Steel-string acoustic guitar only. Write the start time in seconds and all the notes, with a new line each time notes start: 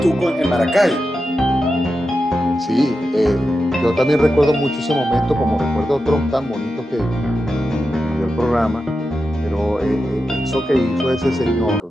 Already playing: C3
0.00 D#3 C4 D#4 G4
0.20 D#3 C4 D#4 G4
0.32 C4 D#4 G4
0.44 F2 C3 F3 G#3 C4 G#4
0.56 F3 G#3 C4 G#4
0.67 F3 G#3 C4 G#4
0.78 F3 G#3 C4 G#4
0.90 F2 C3 F3 G#3 C4 G#4
1.13 F3 G#3 C4 G#4
1.25 F3 G#3 C4 G#4
1.48 F3 G#3 C4 G#4
1.73 F3 G#3 C4 G#4
1.84 F2 C3 F3 G#3 C4 G#4
2.08 F3 G#3 C4 G#4
2.31 F2 C3 F3 G#3 C4 G#4
2.42 F3 G#3 C4 G#4
2.54 F3 G#3 C4 G#4
2.66 F3 G#3 C4 G#4
2.78 F2 C3 F3 G#3 C4 G#4
3.01 F3 G#3 C4 G#4
3.12 F3 G#3 C4 G#4
3.36 F3 G#3 C4 G#4
3.59 F3 G#3 C4 G#4
3.71 F2 C3 F3 G#3 C4 G#4
3.93 F3 G#3 C4 G#4
4.06 F3 G#3 C4 G#4
4.18 D#3 A#3 D#4 G4
4.30 A#3 D#4 G4
4.41 D#3 A#3 D#4 G4
4.52 A#3 D#4 G4
4.64 D#3 A#3 D#4 G4
4.87 D#3 A#3 D#4 G4
4.99 A#3 D#4 G4
5.23 A#3 D#4 G4
5.46 A#3 D#4 G4
5.58 D#3 A#3 D#4 G4
5.81 D#3 A#3 D#4 G4
5.94 A#3 D#4 G4
6.06 D#3 A#3 D#4 G4
6.18 A#3 D#4 G4
6.29 D#3 A#3 D#4 G4
6.41 A#3 D#4 G4
6.53 D#3 A#3 D#4 G4
6.76 D#3 A#3 D#4 G4
6.88 A#3 D#4 G4
7.11 A#3 D#4 G4
7.35 A#3 D#4 G4
7.48 D#3 A#3 D#4 G4
7.70 D#3 A#3 D#4 G4
7.82 A#3 D#4 G4
7.93 D#3 A#3 D#4 G4
8.28 A#3 D#4 G4
8.39 D#3 A#3 D#4 G4
8.51 A#3 D#4 G4
8.63 D#3 A#3 D#4 G4
8.99 A#3 D#4 G4
9.11 D#3 A#3 D#4 G4
9.21 A#3 D#4 G4
9.33 D#3 A#3 D#4 G4
9.56 D#3 A#3 D#4 G4
9.79 C3 D#3 C4 D#4 G4
10.03 D#3 C4 D#4 G4
10.27 C3 D#3 C4 D#4 G4
10.51 D#3 C4 D#4 G4
10.63 C4 D#4 G4
10.75 F2 C3 D#3 G#3 C4 G#4
10.87 D#3 G#3 C4 G#4
10.98 D#3 G#3 C4 G#4
11.22 F2 C3 D#3 G#3 C4 G#4
11.45 D#3 G#3 C4 G#4
11.69 G#2 D#3 G#3 C4 D#4 G#4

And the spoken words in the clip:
tú con, en Maracay. Sí, eh, yo también recuerdo mucho ese momento, como recuerdo otros tan bonitos que, que me dio el programa, pero eh, eh, eso que hizo ese señor